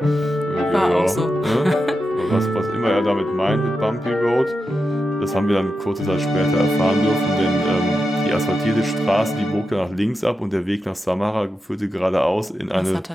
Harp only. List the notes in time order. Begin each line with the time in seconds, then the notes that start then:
Already playing: A3 C#4 A4 C#5
0.03 D3
0.22 A3
0.41 A4
0.59 C#5
0.78 A4
0.97 C#4
1.16 D3
1.35 C4
1.54 A4
1.73 C5
1.92 A4
2.11 C4
2.30 A3
2.49 C4
2.69 A4
2.88 C5
3.07 A4
3.27 C4
3.47 D3
3.67 A#3
3.86 A#4
4.07 G4
4.27 A#4
4.48 A#3
4.69 D4
4.90 A#3
5.12 A#4
5.33 G4
5.55 A#4
5.77 A#3
6.00 D3
6.07 D4
6.14 F#4
6.21 A4
6.28 F#5